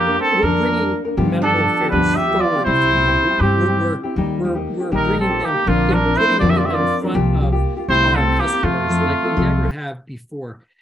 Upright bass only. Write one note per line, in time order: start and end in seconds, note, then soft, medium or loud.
0.00 0.17 F2 medium
0.42 0.91 F2 medium
1.18 1.66 G2 medium
1.92 2.40 D2 medium
2.66 3.15 C2 medium
3.40 3.89 G2 medium
4.16 4.65 D#2 medium
4.92 5.41 A#1 medium
5.67 6.15 A#1 medium
6.42 6.90 F2 medium
7.15 7.63 C2 medium
7.88 8.37 C2 medium
8.63 9.12 F2 medium
9.37 9.71 C2 medium